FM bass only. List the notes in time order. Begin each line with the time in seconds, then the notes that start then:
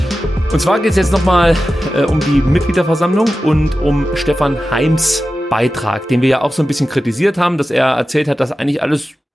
0.24 F1
0.50 C2
1.03 C2
1.42 F1
1.69 F1
2.08 C2
2.34 F1
2.61 C2
3.53 F1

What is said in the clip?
Und zwar geht es jetzt nochmal äh, um die Mitgliederversammlung und um Stefan Heims Beitrag, den wir ja auch so ein bisschen kritisiert haben, dass er erzählt hat, dass eigentlich alles